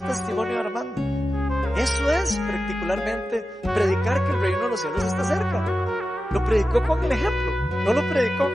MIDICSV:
0, 0, Header, 1, 4, 480
1, 0, Start_track
1, 0, Key_signature, 2, "minor"
1, 0, Tempo, 668896
1, 696, Time_signature, 4, 2, 24, 8
1, 4535, Tempo, 692841
1, 5495, Tempo, 731707
1, 6043, End_track
2, 0, Start_track
2, 0, Title_t, "Nylon-string guitar"
2, 0, Program_c, 0, 24
2, 0, Note_on_c, 0, 54, 59
2, 197, Note_off_c, 0, 54, 0
2, 220, Note_on_c, 0, 66, 49
2, 221, Note_on_c, 0, 71, 41
2, 223, Note_on_c, 0, 74, 54
2, 602, Note_off_c, 0, 66, 0
2, 602, Note_off_c, 0, 71, 0
2, 604, Note_off_c, 0, 74, 0
2, 695, Note_on_c, 0, 61, 60
2, 1158, Note_off_c, 0, 61, 0
2, 1166, Note_on_c, 0, 68, 48
2, 1169, Note_on_c, 0, 73, 41
2, 1171, Note_on_c, 0, 77, 54
2, 1552, Note_off_c, 0, 68, 0
2, 1553, Note_off_c, 0, 73, 0
2, 1555, Note_off_c, 0, 77, 0
2, 1647, Note_on_c, 0, 56, 72
2, 2115, Note_off_c, 0, 56, 0
2, 2125, Note_on_c, 0, 68, 52
2, 2132, Note_on_c, 0, 73, 51
2, 2135, Note_on_c, 0, 77, 61
2, 2511, Note_off_c, 0, 68, 0
2, 2515, Note_off_c, 0, 73, 0
2, 2516, Note_off_c, 0, 77, 0
2, 2607, Note_on_c, 0, 54, 63
2, 3072, Note_off_c, 0, 54, 0
2, 3093, Note_on_c, 0, 66, 49
2, 3094, Note_on_c, 0, 71, 45
2, 3096, Note_on_c, 0, 73, 59
2, 3474, Note_off_c, 0, 66, 0
2, 3474, Note_off_c, 0, 71, 0
2, 3476, Note_off_c, 0, 73, 0
2, 3572, Note_on_c, 0, 54, 69
2, 4041, Note_off_c, 0, 54, 0
2, 4062, Note_on_c, 0, 66, 50
2, 4063, Note_on_c, 0, 70, 44
2, 4063, Note_on_c, 0, 73, 59
2, 4445, Note_off_c, 0, 70, 0
2, 4447, Note_off_c, 0, 66, 0
2, 4447, Note_off_c, 0, 73, 0
2, 4545, Note_on_c, 0, 59, 56
2, 5003, Note_off_c, 0, 59, 0
2, 5020, Note_on_c, 0, 66, 44
2, 5024, Note_on_c, 0, 71, 39
2, 5027, Note_on_c, 0, 74, 53
2, 5405, Note_off_c, 0, 66, 0
2, 5406, Note_off_c, 0, 71, 0
2, 5406, Note_off_c, 0, 74, 0
2, 5498, Note_on_c, 0, 54, 56
2, 5961, Note_off_c, 0, 54, 0
2, 5970, Note_on_c, 0, 66, 44
2, 5972, Note_on_c, 0, 71, 40
2, 5977, Note_on_c, 0, 74, 50
2, 6043, Note_off_c, 0, 66, 0
2, 6043, Note_off_c, 0, 71, 0
2, 6043, Note_off_c, 0, 74, 0
2, 6043, End_track
3, 0, Start_track
3, 0, Title_t, "Muted trumpet"
3, 0, Program_c, 1, 59
3, 0, Note_on_c, 1, 67, 84
3, 100, Note_on_c, 1, 66, 75
3, 110, Note_off_c, 1, 67, 0
3, 218, Note_off_c, 1, 66, 0
3, 224, Note_on_c, 1, 66, 65
3, 555, Note_off_c, 1, 66, 0
3, 955, Note_on_c, 1, 68, 82
3, 1057, Note_off_c, 1, 68, 0
3, 1073, Note_on_c, 1, 72, 92
3, 1189, Note_on_c, 1, 70, 92
3, 1200, Note_off_c, 1, 72, 0
3, 1654, Note_on_c, 1, 68, 78
3, 1665, Note_off_c, 1, 70, 0
3, 2372, Note_off_c, 1, 68, 0
3, 2639, Note_on_c, 1, 66, 106
3, 2770, Note_on_c, 1, 70, 91
3, 2780, Note_off_c, 1, 66, 0
3, 2881, Note_on_c, 1, 71, 106
3, 2892, Note_off_c, 1, 70, 0
3, 2992, Note_on_c, 1, 73, 100
3, 3003, Note_off_c, 1, 71, 0
3, 3117, Note_on_c, 1, 71, 101
3, 3128, Note_off_c, 1, 73, 0
3, 3221, Note_off_c, 1, 71, 0
3, 3237, Note_on_c, 1, 73, 99
3, 3368, Note_on_c, 1, 71, 104
3, 3379, Note_off_c, 1, 73, 0
3, 3479, Note_on_c, 1, 70, 91
3, 3490, Note_off_c, 1, 71, 0
3, 3604, Note_on_c, 1, 66, 85
3, 3615, Note_off_c, 1, 70, 0
3, 3719, Note_on_c, 1, 67, 97
3, 3730, Note_off_c, 1, 66, 0
3, 3836, Note_on_c, 1, 66, 90
3, 3847, Note_off_c, 1, 67, 0
3, 3962, Note_on_c, 1, 64, 80
3, 3972, Note_off_c, 1, 66, 0
3, 4081, Note_on_c, 1, 66, 86
3, 4091, Note_off_c, 1, 64, 0
3, 4188, Note_off_c, 1, 66, 0
3, 4209, Note_on_c, 1, 70, 88
3, 4313, Note_on_c, 1, 66, 77
3, 4323, Note_off_c, 1, 70, 0
3, 4430, Note_on_c, 1, 67, 92
3, 4441, Note_off_c, 1, 66, 0
3, 4556, Note_on_c, 1, 66, 82
3, 4567, Note_off_c, 1, 67, 0
3, 4668, Note_on_c, 1, 64, 68
3, 4679, Note_off_c, 1, 66, 0
3, 4783, Note_on_c, 1, 66, 81
3, 4794, Note_off_c, 1, 64, 0
3, 4808, Note_on_c, 1, 64, 67
3, 4818, Note_off_c, 1, 66, 0
3, 4840, Note_on_c, 1, 66, 80
3, 4851, Note_off_c, 1, 64, 0
3, 4908, Note_on_c, 1, 70, 72
3, 4918, Note_off_c, 1, 66, 0
3, 5029, Note_on_c, 1, 71, 88
3, 5039, Note_off_c, 1, 70, 0
3, 5498, Note_off_c, 1, 71, 0
3, 5502, Note_on_c, 1, 71, 80
3, 6043, Note_off_c, 1, 71, 0
3, 6043, End_track
4, 0, Start_track
4, 0, Title_t, "Upright bass"
4, 0, Program_c, 2, 32
4, 0, Note_on_c, 2, 42, 95
4, 355, Note_off_c, 2, 42, 0
4, 693, Note_on_c, 2, 37, 83
4, 1648, Note_off_c, 2, 37, 0
4, 1648, Note_on_c, 2, 32, 104
4, 2273, Note_off_c, 2, 32, 0
4, 2619, Note_on_c, 2, 42, 100
4, 3238, Note_off_c, 2, 42, 0
4, 3566, Note_on_c, 2, 42, 94
4, 4198, Note_off_c, 2, 42, 0
4, 4528, Note_on_c, 2, 35, 84
4, 5491, Note_off_c, 2, 35, 0
4, 5491, Note_on_c, 2, 42, 86
4, 6043, Note_off_c, 2, 42, 0
4, 6043, End_track
0, 0, End_of_file